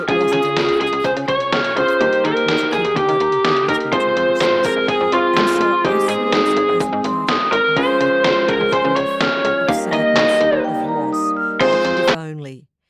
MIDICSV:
0, 0, Header, 1, 7, 480
1, 0, Start_track
1, 0, Key_signature, -4, "minor"
1, 0, Tempo, 480000
1, 86, Time_signature, 4, 2, 24, 8
1, 12146, End_track
2, 0, Start_track
2, 0, Title_t, "Lead electric guitar"
2, 0, Program_c, 0, 29
2, 87, Note_on_c, 0, 68, 91
2, 310, Note_off_c, 0, 68, 0
2, 327, Note_on_c, 0, 68, 92
2, 795, Note_off_c, 0, 68, 0
2, 807, Note_on_c, 0, 68, 86
2, 1030, Note_off_c, 0, 68, 0
2, 1048, Note_on_c, 0, 72, 90
2, 1112, Note_off_c, 0, 72, 0
2, 1288, Note_on_c, 0, 73, 95
2, 1763, Note_off_c, 0, 73, 0
2, 1767, Note_on_c, 0, 72, 91
2, 2247, Note_on_c, 0, 70, 88
2, 2260, Note_off_c, 0, 72, 0
2, 2724, Note_off_c, 0, 70, 0
2, 2728, Note_on_c, 0, 68, 82
2, 2964, Note_off_c, 0, 68, 0
2, 2968, Note_on_c, 0, 67, 77
2, 3647, Note_off_c, 0, 67, 0
2, 3688, Note_on_c, 0, 70, 92
2, 3753, Note_off_c, 0, 70, 0
2, 3927, Note_on_c, 0, 72, 106
2, 4373, Note_off_c, 0, 72, 0
2, 4407, Note_on_c, 0, 72, 99
2, 4630, Note_off_c, 0, 72, 0
2, 4647, Note_on_c, 0, 70, 92
2, 4883, Note_off_c, 0, 70, 0
2, 4887, Note_on_c, 0, 68, 94
2, 5110, Note_off_c, 0, 68, 0
2, 5127, Note_on_c, 0, 65, 93
2, 5847, Note_on_c, 0, 67, 89
2, 5868, Note_off_c, 0, 65, 0
2, 6083, Note_off_c, 0, 67, 0
2, 6087, Note_on_c, 0, 68, 83
2, 6766, Note_off_c, 0, 68, 0
2, 7525, Note_on_c, 0, 70, 79
2, 7749, Note_off_c, 0, 70, 0
2, 7766, Note_on_c, 0, 72, 87
2, 8233, Note_off_c, 0, 72, 0
2, 8245, Note_on_c, 0, 72, 88
2, 8485, Note_on_c, 0, 70, 83
2, 8492, Note_off_c, 0, 72, 0
2, 8725, Note_on_c, 0, 72, 90
2, 8732, Note_off_c, 0, 70, 0
2, 8960, Note_off_c, 0, 72, 0
2, 8964, Note_on_c, 0, 73, 100
2, 9684, Note_on_c, 0, 77, 106
2, 9707, Note_off_c, 0, 73, 0
2, 9749, Note_off_c, 0, 77, 0
2, 9924, Note_on_c, 0, 75, 94
2, 10605, Note_off_c, 0, 75, 0
2, 11607, Note_on_c, 0, 72, 106
2, 12086, Note_on_c, 0, 68, 94
2, 12101, Note_off_c, 0, 72, 0
2, 12146, Note_off_c, 0, 68, 0
2, 12146, End_track
3, 0, Start_track
3, 0, Title_t, "Vibraphone"
3, 0, Program_c, 1, 11
3, 85, Note_on_c, 1, 56, 89
3, 260, Note_off_c, 1, 56, 0
3, 326, Note_on_c, 1, 61, 72
3, 500, Note_off_c, 1, 61, 0
3, 565, Note_on_c, 1, 65, 81
3, 740, Note_off_c, 1, 65, 0
3, 805, Note_on_c, 1, 68, 79
3, 980, Note_off_c, 1, 68, 0
3, 1045, Note_on_c, 1, 80, 90
3, 1220, Note_off_c, 1, 80, 0
3, 1286, Note_on_c, 1, 85, 86
3, 1460, Note_off_c, 1, 85, 0
3, 1526, Note_on_c, 1, 89, 91
3, 1700, Note_off_c, 1, 89, 0
3, 1765, Note_on_c, 1, 89, 85
3, 1940, Note_off_c, 1, 89, 0
3, 2006, Note_on_c, 1, 55, 88
3, 2180, Note_off_c, 1, 55, 0
3, 2246, Note_on_c, 1, 58, 72
3, 2420, Note_off_c, 1, 58, 0
3, 2486, Note_on_c, 1, 63, 77
3, 2660, Note_off_c, 1, 63, 0
3, 2726, Note_on_c, 1, 67, 77
3, 2900, Note_off_c, 1, 67, 0
3, 2966, Note_on_c, 1, 79, 89
3, 3140, Note_off_c, 1, 79, 0
3, 3206, Note_on_c, 1, 82, 86
3, 3380, Note_off_c, 1, 82, 0
3, 3446, Note_on_c, 1, 87, 90
3, 3620, Note_off_c, 1, 87, 0
3, 3687, Note_on_c, 1, 89, 84
3, 3861, Note_off_c, 1, 89, 0
3, 3926, Note_on_c, 1, 56, 88
3, 4100, Note_off_c, 1, 56, 0
3, 4166, Note_on_c, 1, 60, 73
3, 4341, Note_off_c, 1, 60, 0
3, 4407, Note_on_c, 1, 65, 82
3, 4581, Note_off_c, 1, 65, 0
3, 4646, Note_on_c, 1, 68, 78
3, 4820, Note_off_c, 1, 68, 0
3, 4886, Note_on_c, 1, 80, 94
3, 5060, Note_off_c, 1, 80, 0
3, 5126, Note_on_c, 1, 84, 90
3, 5300, Note_off_c, 1, 84, 0
3, 5366, Note_on_c, 1, 89, 97
3, 5540, Note_off_c, 1, 89, 0
3, 5606, Note_on_c, 1, 89, 91
3, 5780, Note_off_c, 1, 89, 0
3, 5846, Note_on_c, 1, 56, 88
3, 6020, Note_off_c, 1, 56, 0
3, 6086, Note_on_c, 1, 60, 75
3, 6260, Note_off_c, 1, 60, 0
3, 6326, Note_on_c, 1, 63, 81
3, 6500, Note_off_c, 1, 63, 0
3, 6566, Note_on_c, 1, 68, 82
3, 6740, Note_off_c, 1, 68, 0
3, 6806, Note_on_c, 1, 80, 97
3, 6980, Note_off_c, 1, 80, 0
3, 7046, Note_on_c, 1, 84, 89
3, 7220, Note_off_c, 1, 84, 0
3, 7286, Note_on_c, 1, 87, 97
3, 7460, Note_off_c, 1, 87, 0
3, 7526, Note_on_c, 1, 89, 93
3, 7700, Note_off_c, 1, 89, 0
3, 7766, Note_on_c, 1, 56, 90
3, 7940, Note_off_c, 1, 56, 0
3, 8006, Note_on_c, 1, 61, 78
3, 8180, Note_off_c, 1, 61, 0
3, 8246, Note_on_c, 1, 65, 85
3, 8420, Note_off_c, 1, 65, 0
3, 8486, Note_on_c, 1, 68, 80
3, 8660, Note_off_c, 1, 68, 0
3, 8725, Note_on_c, 1, 80, 98
3, 8900, Note_off_c, 1, 80, 0
3, 8965, Note_on_c, 1, 85, 92
3, 9140, Note_off_c, 1, 85, 0
3, 9206, Note_on_c, 1, 89, 96
3, 9380, Note_off_c, 1, 89, 0
3, 9445, Note_on_c, 1, 89, 92
3, 9620, Note_off_c, 1, 89, 0
3, 9685, Note_on_c, 1, 55, 94
3, 9860, Note_off_c, 1, 55, 0
3, 9925, Note_on_c, 1, 58, 82
3, 10100, Note_off_c, 1, 58, 0
3, 10165, Note_on_c, 1, 63, 84
3, 10340, Note_off_c, 1, 63, 0
3, 10405, Note_on_c, 1, 67, 83
3, 10580, Note_off_c, 1, 67, 0
3, 10645, Note_on_c, 1, 79, 99
3, 10820, Note_off_c, 1, 79, 0
3, 10885, Note_on_c, 1, 82, 90
3, 11060, Note_off_c, 1, 82, 0
3, 11125, Note_on_c, 1, 87, 98
3, 11300, Note_off_c, 1, 87, 0
3, 11365, Note_on_c, 1, 89, 94
3, 11540, Note_off_c, 1, 89, 0
3, 11605, Note_on_c, 1, 56, 94
3, 11780, Note_off_c, 1, 56, 0
3, 11846, Note_on_c, 1, 60, 76
3, 12020, Note_off_c, 1, 60, 0
3, 12085, Note_on_c, 1, 65, 87
3, 12146, Note_off_c, 1, 65, 0
3, 12146, End_track
4, 0, Start_track
4, 0, Title_t, "Grand piano"
4, 0, Program_c, 2, 0
4, 86, Note_on_c, 2, 61, 62
4, 86, Note_on_c, 2, 65, 56
4, 86, Note_on_c, 2, 68, 67
4, 1732, Note_off_c, 2, 61, 0
4, 1732, Note_off_c, 2, 65, 0
4, 1732, Note_off_c, 2, 68, 0
4, 1765, Note_on_c, 2, 68, 52
4, 1766, Note_on_c, 2, 61, 46
4, 1766, Note_on_c, 2, 65, 44
4, 2005, Note_off_c, 2, 68, 0
4, 2005, Note_on_c, 2, 58, 62
4, 2005, Note_on_c, 2, 63, 56
4, 2005, Note_on_c, 2, 67, 69
4, 2006, Note_off_c, 2, 61, 0
4, 2006, Note_off_c, 2, 65, 0
4, 3652, Note_off_c, 2, 58, 0
4, 3652, Note_off_c, 2, 63, 0
4, 3652, Note_off_c, 2, 67, 0
4, 3687, Note_on_c, 2, 58, 54
4, 3687, Note_on_c, 2, 63, 50
4, 3687, Note_on_c, 2, 67, 60
4, 3926, Note_off_c, 2, 58, 0
4, 3926, Note_off_c, 2, 63, 0
4, 3926, Note_off_c, 2, 67, 0
4, 3926, Note_on_c, 2, 60, 65
4, 3926, Note_on_c, 2, 65, 58
4, 3926, Note_on_c, 2, 68, 67
4, 5102, Note_off_c, 2, 60, 0
4, 5102, Note_off_c, 2, 65, 0
4, 5102, Note_off_c, 2, 68, 0
4, 5126, Note_on_c, 2, 60, 50
4, 5126, Note_on_c, 2, 65, 45
4, 5126, Note_on_c, 2, 68, 54
4, 5832, Note_off_c, 2, 60, 0
4, 5832, Note_off_c, 2, 68, 0
4, 5846, Note_off_c, 2, 65, 0
4, 5846, Note_on_c, 2, 60, 63
4, 5846, Note_on_c, 2, 63, 57
4, 5847, Note_on_c, 2, 68, 71
4, 7728, Note_off_c, 2, 60, 0
4, 7728, Note_off_c, 2, 63, 0
4, 7728, Note_off_c, 2, 68, 0
4, 7766, Note_on_c, 2, 61, 64
4, 7766, Note_on_c, 2, 65, 59
4, 7766, Note_on_c, 2, 68, 72
4, 9647, Note_off_c, 2, 61, 0
4, 9647, Note_off_c, 2, 65, 0
4, 9648, Note_off_c, 2, 68, 0
4, 9685, Note_on_c, 2, 58, 64
4, 9685, Note_on_c, 2, 63, 60
4, 9685, Note_on_c, 2, 67, 69
4, 11567, Note_off_c, 2, 58, 0
4, 11567, Note_off_c, 2, 63, 0
4, 11567, Note_off_c, 2, 67, 0
4, 11606, Note_on_c, 2, 60, 65
4, 11606, Note_on_c, 2, 65, 59
4, 11606, Note_on_c, 2, 68, 73
4, 12146, Note_off_c, 2, 60, 0
4, 12146, Note_off_c, 2, 65, 0
4, 12146, Note_off_c, 2, 68, 0
4, 12146, End_track
5, 0, Start_track
5, 0, Title_t, "Analog synth pad"
5, 0, Program_c, 3, 89
5, 3925, Note_on_c, 3, 56, 70
5, 3926, Note_on_c, 3, 53, 82
5, 3926, Note_on_c, 3, 60, 91
5, 5826, Note_off_c, 3, 53, 0
5, 5826, Note_off_c, 3, 60, 0
5, 5846, Note_on_c, 3, 51, 81
5, 5846, Note_on_c, 3, 60, 86
5, 7727, Note_off_c, 3, 56, 0
5, 7747, Note_off_c, 3, 51, 0
5, 7747, Note_off_c, 3, 60, 0
5, 7765, Note_on_c, 3, 53, 79
5, 7765, Note_on_c, 3, 61, 91
5, 7766, Note_on_c, 3, 56, 75
5, 9666, Note_off_c, 3, 53, 0
5, 9666, Note_off_c, 3, 56, 0
5, 9666, Note_off_c, 3, 61, 0
5, 9684, Note_on_c, 3, 55, 81
5, 9684, Note_on_c, 3, 63, 90
5, 9685, Note_on_c, 3, 58, 74
5, 11586, Note_off_c, 3, 55, 0
5, 11586, Note_off_c, 3, 58, 0
5, 11586, Note_off_c, 3, 63, 0
5, 11605, Note_on_c, 3, 53, 80
5, 11605, Note_on_c, 3, 56, 73
5, 11605, Note_on_c, 3, 60, 88
5, 12146, Note_off_c, 3, 53, 0
5, 12146, Note_off_c, 3, 56, 0
5, 12146, Note_off_c, 3, 60, 0
5, 12146, End_track
6, 0, Start_track
6, 0, Title_t, "FM bass"
6, 0, Program_c, 4, 39
6, 86, Note_on_c, 4, 37, 105
6, 174, Note_off_c, 4, 37, 0
6, 326, Note_on_c, 4, 49, 92
6, 413, Note_off_c, 4, 49, 0
6, 566, Note_on_c, 4, 37, 96
6, 654, Note_off_c, 4, 37, 0
6, 807, Note_on_c, 4, 37, 95
6, 894, Note_off_c, 4, 37, 0
6, 926, Note_on_c, 4, 37, 95
6, 1014, Note_off_c, 4, 37, 0
6, 1045, Note_on_c, 4, 37, 102
6, 1133, Note_off_c, 4, 37, 0
6, 1166, Note_on_c, 4, 49, 93
6, 1254, Note_off_c, 4, 49, 0
6, 1285, Note_on_c, 4, 37, 94
6, 1373, Note_off_c, 4, 37, 0
6, 1526, Note_on_c, 4, 37, 109
6, 1613, Note_off_c, 4, 37, 0
6, 1766, Note_on_c, 4, 37, 104
6, 1853, Note_off_c, 4, 37, 0
6, 2005, Note_on_c, 4, 39, 105
6, 2093, Note_off_c, 4, 39, 0
6, 2246, Note_on_c, 4, 51, 95
6, 2333, Note_off_c, 4, 51, 0
6, 2486, Note_on_c, 4, 39, 94
6, 2573, Note_off_c, 4, 39, 0
6, 2726, Note_on_c, 4, 39, 99
6, 2814, Note_off_c, 4, 39, 0
6, 2846, Note_on_c, 4, 39, 91
6, 2934, Note_off_c, 4, 39, 0
6, 2965, Note_on_c, 4, 39, 100
6, 3053, Note_off_c, 4, 39, 0
6, 3086, Note_on_c, 4, 51, 88
6, 3173, Note_off_c, 4, 51, 0
6, 3206, Note_on_c, 4, 39, 99
6, 3294, Note_off_c, 4, 39, 0
6, 3446, Note_on_c, 4, 39, 92
6, 3533, Note_off_c, 4, 39, 0
6, 3685, Note_on_c, 4, 39, 98
6, 3773, Note_off_c, 4, 39, 0
6, 3926, Note_on_c, 4, 29, 112
6, 4014, Note_off_c, 4, 29, 0
6, 4166, Note_on_c, 4, 41, 91
6, 4253, Note_off_c, 4, 41, 0
6, 4406, Note_on_c, 4, 29, 106
6, 4493, Note_off_c, 4, 29, 0
6, 4649, Note_on_c, 4, 29, 99
6, 4735, Note_off_c, 4, 29, 0
6, 4766, Note_on_c, 4, 29, 93
6, 4853, Note_off_c, 4, 29, 0
6, 4884, Note_on_c, 4, 29, 98
6, 4972, Note_off_c, 4, 29, 0
6, 5006, Note_on_c, 4, 41, 100
6, 5094, Note_off_c, 4, 41, 0
6, 5126, Note_on_c, 4, 29, 103
6, 5214, Note_off_c, 4, 29, 0
6, 5366, Note_on_c, 4, 29, 103
6, 5454, Note_off_c, 4, 29, 0
6, 5606, Note_on_c, 4, 29, 104
6, 5694, Note_off_c, 4, 29, 0
6, 5846, Note_on_c, 4, 32, 112
6, 5934, Note_off_c, 4, 32, 0
6, 6086, Note_on_c, 4, 44, 99
6, 6173, Note_off_c, 4, 44, 0
6, 6326, Note_on_c, 4, 32, 104
6, 6414, Note_off_c, 4, 32, 0
6, 6566, Note_on_c, 4, 32, 104
6, 6654, Note_off_c, 4, 32, 0
6, 6686, Note_on_c, 4, 32, 99
6, 6774, Note_off_c, 4, 32, 0
6, 6804, Note_on_c, 4, 32, 104
6, 6892, Note_off_c, 4, 32, 0
6, 6926, Note_on_c, 4, 44, 99
6, 7014, Note_off_c, 4, 44, 0
6, 7046, Note_on_c, 4, 32, 106
6, 7134, Note_off_c, 4, 32, 0
6, 7286, Note_on_c, 4, 32, 97
6, 7374, Note_off_c, 4, 32, 0
6, 7526, Note_on_c, 4, 32, 103
6, 7614, Note_off_c, 4, 32, 0
6, 7766, Note_on_c, 4, 37, 101
6, 7853, Note_off_c, 4, 37, 0
6, 8005, Note_on_c, 4, 49, 91
6, 8093, Note_off_c, 4, 49, 0
6, 8245, Note_on_c, 4, 37, 100
6, 8333, Note_off_c, 4, 37, 0
6, 8488, Note_on_c, 4, 37, 97
6, 8575, Note_off_c, 4, 37, 0
6, 8605, Note_on_c, 4, 37, 97
6, 8693, Note_off_c, 4, 37, 0
6, 8724, Note_on_c, 4, 37, 104
6, 8812, Note_off_c, 4, 37, 0
6, 8845, Note_on_c, 4, 49, 99
6, 8933, Note_off_c, 4, 49, 0
6, 8965, Note_on_c, 4, 37, 95
6, 9053, Note_off_c, 4, 37, 0
6, 9206, Note_on_c, 4, 37, 110
6, 9293, Note_off_c, 4, 37, 0
6, 9445, Note_on_c, 4, 37, 107
6, 9533, Note_off_c, 4, 37, 0
6, 9686, Note_on_c, 4, 39, 105
6, 9774, Note_off_c, 4, 39, 0
6, 9925, Note_on_c, 4, 51, 100
6, 10013, Note_off_c, 4, 51, 0
6, 10165, Note_on_c, 4, 39, 94
6, 10253, Note_off_c, 4, 39, 0
6, 10405, Note_on_c, 4, 39, 102
6, 10493, Note_off_c, 4, 39, 0
6, 10524, Note_on_c, 4, 39, 92
6, 10613, Note_off_c, 4, 39, 0
6, 11606, Note_on_c, 4, 29, 114
6, 11694, Note_off_c, 4, 29, 0
6, 11845, Note_on_c, 4, 41, 92
6, 11933, Note_off_c, 4, 41, 0
6, 12085, Note_on_c, 4, 29, 107
6, 12146, Note_off_c, 4, 29, 0
6, 12146, End_track
7, 0, Start_track
7, 0, Title_t, "Drums"
7, 85, Note_on_c, 9, 42, 69
7, 86, Note_on_c, 9, 36, 110
7, 185, Note_off_c, 9, 42, 0
7, 186, Note_off_c, 9, 36, 0
7, 206, Note_on_c, 9, 42, 46
7, 306, Note_off_c, 9, 42, 0
7, 327, Note_on_c, 9, 42, 70
7, 427, Note_off_c, 9, 42, 0
7, 448, Note_on_c, 9, 42, 47
7, 548, Note_off_c, 9, 42, 0
7, 566, Note_on_c, 9, 38, 106
7, 566, Note_on_c, 9, 42, 77
7, 666, Note_off_c, 9, 38, 0
7, 666, Note_off_c, 9, 42, 0
7, 686, Note_on_c, 9, 42, 52
7, 786, Note_off_c, 9, 42, 0
7, 806, Note_on_c, 9, 42, 65
7, 906, Note_off_c, 9, 42, 0
7, 926, Note_on_c, 9, 42, 48
7, 1026, Note_off_c, 9, 42, 0
7, 1044, Note_on_c, 9, 36, 90
7, 1046, Note_on_c, 9, 42, 68
7, 1144, Note_off_c, 9, 36, 0
7, 1146, Note_off_c, 9, 42, 0
7, 1166, Note_on_c, 9, 42, 55
7, 1266, Note_off_c, 9, 42, 0
7, 1283, Note_on_c, 9, 42, 72
7, 1285, Note_on_c, 9, 36, 94
7, 1383, Note_off_c, 9, 42, 0
7, 1385, Note_off_c, 9, 36, 0
7, 1403, Note_on_c, 9, 42, 47
7, 1503, Note_off_c, 9, 42, 0
7, 1525, Note_on_c, 9, 38, 108
7, 1526, Note_on_c, 9, 42, 73
7, 1625, Note_off_c, 9, 38, 0
7, 1626, Note_off_c, 9, 42, 0
7, 1645, Note_on_c, 9, 42, 55
7, 1745, Note_off_c, 9, 42, 0
7, 1767, Note_on_c, 9, 42, 66
7, 1867, Note_off_c, 9, 42, 0
7, 1884, Note_on_c, 9, 42, 43
7, 1984, Note_off_c, 9, 42, 0
7, 2006, Note_on_c, 9, 42, 67
7, 2106, Note_off_c, 9, 42, 0
7, 2127, Note_on_c, 9, 42, 47
7, 2227, Note_off_c, 9, 42, 0
7, 2247, Note_on_c, 9, 42, 67
7, 2347, Note_off_c, 9, 42, 0
7, 2367, Note_on_c, 9, 42, 47
7, 2467, Note_off_c, 9, 42, 0
7, 2484, Note_on_c, 9, 38, 106
7, 2485, Note_on_c, 9, 42, 75
7, 2585, Note_off_c, 9, 38, 0
7, 2585, Note_off_c, 9, 42, 0
7, 2604, Note_on_c, 9, 42, 54
7, 2704, Note_off_c, 9, 42, 0
7, 2726, Note_on_c, 9, 42, 65
7, 2826, Note_off_c, 9, 42, 0
7, 2846, Note_on_c, 9, 42, 50
7, 2946, Note_off_c, 9, 42, 0
7, 2964, Note_on_c, 9, 36, 93
7, 2966, Note_on_c, 9, 42, 67
7, 3064, Note_off_c, 9, 36, 0
7, 3066, Note_off_c, 9, 42, 0
7, 3087, Note_on_c, 9, 42, 56
7, 3187, Note_off_c, 9, 42, 0
7, 3203, Note_on_c, 9, 42, 69
7, 3303, Note_off_c, 9, 42, 0
7, 3323, Note_on_c, 9, 42, 48
7, 3423, Note_off_c, 9, 42, 0
7, 3446, Note_on_c, 9, 38, 106
7, 3446, Note_on_c, 9, 42, 72
7, 3546, Note_off_c, 9, 38, 0
7, 3546, Note_off_c, 9, 42, 0
7, 3564, Note_on_c, 9, 42, 54
7, 3664, Note_off_c, 9, 42, 0
7, 3685, Note_on_c, 9, 36, 86
7, 3686, Note_on_c, 9, 42, 67
7, 3785, Note_off_c, 9, 36, 0
7, 3786, Note_off_c, 9, 42, 0
7, 3804, Note_on_c, 9, 42, 44
7, 3904, Note_off_c, 9, 42, 0
7, 3925, Note_on_c, 9, 42, 71
7, 3926, Note_on_c, 9, 36, 113
7, 4025, Note_off_c, 9, 42, 0
7, 4026, Note_off_c, 9, 36, 0
7, 4167, Note_on_c, 9, 42, 72
7, 4267, Note_off_c, 9, 42, 0
7, 4405, Note_on_c, 9, 38, 105
7, 4406, Note_on_c, 9, 42, 78
7, 4505, Note_off_c, 9, 38, 0
7, 4506, Note_off_c, 9, 42, 0
7, 4646, Note_on_c, 9, 42, 68
7, 4649, Note_on_c, 9, 36, 86
7, 4746, Note_off_c, 9, 42, 0
7, 4749, Note_off_c, 9, 36, 0
7, 4884, Note_on_c, 9, 36, 95
7, 4885, Note_on_c, 9, 42, 74
7, 4984, Note_off_c, 9, 36, 0
7, 4985, Note_off_c, 9, 42, 0
7, 5123, Note_on_c, 9, 42, 75
7, 5223, Note_off_c, 9, 42, 0
7, 5366, Note_on_c, 9, 38, 111
7, 5367, Note_on_c, 9, 42, 76
7, 5466, Note_off_c, 9, 38, 0
7, 5467, Note_off_c, 9, 42, 0
7, 5608, Note_on_c, 9, 42, 66
7, 5708, Note_off_c, 9, 42, 0
7, 5846, Note_on_c, 9, 36, 109
7, 5846, Note_on_c, 9, 42, 70
7, 5946, Note_off_c, 9, 36, 0
7, 5946, Note_off_c, 9, 42, 0
7, 6087, Note_on_c, 9, 42, 71
7, 6187, Note_off_c, 9, 42, 0
7, 6325, Note_on_c, 9, 38, 110
7, 6326, Note_on_c, 9, 42, 77
7, 6425, Note_off_c, 9, 38, 0
7, 6426, Note_off_c, 9, 42, 0
7, 6566, Note_on_c, 9, 42, 68
7, 6666, Note_off_c, 9, 42, 0
7, 6804, Note_on_c, 9, 36, 94
7, 6806, Note_on_c, 9, 42, 70
7, 6904, Note_off_c, 9, 36, 0
7, 6906, Note_off_c, 9, 42, 0
7, 7043, Note_on_c, 9, 42, 74
7, 7143, Note_off_c, 9, 42, 0
7, 7286, Note_on_c, 9, 38, 115
7, 7286, Note_on_c, 9, 42, 72
7, 7386, Note_off_c, 9, 38, 0
7, 7386, Note_off_c, 9, 42, 0
7, 7527, Note_on_c, 9, 42, 70
7, 7627, Note_off_c, 9, 42, 0
7, 7766, Note_on_c, 9, 36, 117
7, 7766, Note_on_c, 9, 42, 73
7, 7866, Note_off_c, 9, 36, 0
7, 7866, Note_off_c, 9, 42, 0
7, 8006, Note_on_c, 9, 42, 74
7, 8106, Note_off_c, 9, 42, 0
7, 8244, Note_on_c, 9, 38, 108
7, 8245, Note_on_c, 9, 42, 77
7, 8344, Note_off_c, 9, 38, 0
7, 8345, Note_off_c, 9, 42, 0
7, 8485, Note_on_c, 9, 42, 70
7, 8488, Note_on_c, 9, 36, 89
7, 8585, Note_off_c, 9, 42, 0
7, 8588, Note_off_c, 9, 36, 0
7, 8724, Note_on_c, 9, 36, 95
7, 8726, Note_on_c, 9, 42, 74
7, 8824, Note_off_c, 9, 36, 0
7, 8826, Note_off_c, 9, 42, 0
7, 8963, Note_on_c, 9, 42, 75
7, 9063, Note_off_c, 9, 42, 0
7, 9206, Note_on_c, 9, 38, 113
7, 9206, Note_on_c, 9, 42, 76
7, 9306, Note_off_c, 9, 38, 0
7, 9306, Note_off_c, 9, 42, 0
7, 9447, Note_on_c, 9, 42, 71
7, 9547, Note_off_c, 9, 42, 0
7, 9685, Note_on_c, 9, 42, 72
7, 9686, Note_on_c, 9, 36, 113
7, 9785, Note_off_c, 9, 42, 0
7, 9786, Note_off_c, 9, 36, 0
7, 9926, Note_on_c, 9, 42, 74
7, 10026, Note_off_c, 9, 42, 0
7, 10165, Note_on_c, 9, 38, 109
7, 10165, Note_on_c, 9, 39, 91
7, 10165, Note_on_c, 9, 42, 80
7, 10265, Note_off_c, 9, 38, 0
7, 10265, Note_off_c, 9, 39, 0
7, 10265, Note_off_c, 9, 42, 0
7, 10406, Note_on_c, 9, 42, 69
7, 10506, Note_off_c, 9, 42, 0
7, 11606, Note_on_c, 9, 36, 116
7, 11606, Note_on_c, 9, 42, 74
7, 11606, Note_on_c, 9, 49, 97
7, 11706, Note_off_c, 9, 36, 0
7, 11706, Note_off_c, 9, 42, 0
7, 11706, Note_off_c, 9, 49, 0
7, 11726, Note_on_c, 9, 42, 50
7, 11826, Note_off_c, 9, 42, 0
7, 11847, Note_on_c, 9, 42, 73
7, 11947, Note_off_c, 9, 42, 0
7, 11968, Note_on_c, 9, 42, 52
7, 12068, Note_off_c, 9, 42, 0
7, 12085, Note_on_c, 9, 38, 110
7, 12085, Note_on_c, 9, 39, 87
7, 12085, Note_on_c, 9, 42, 78
7, 12146, Note_off_c, 9, 38, 0
7, 12146, Note_off_c, 9, 39, 0
7, 12146, Note_off_c, 9, 42, 0
7, 12146, End_track
0, 0, End_of_file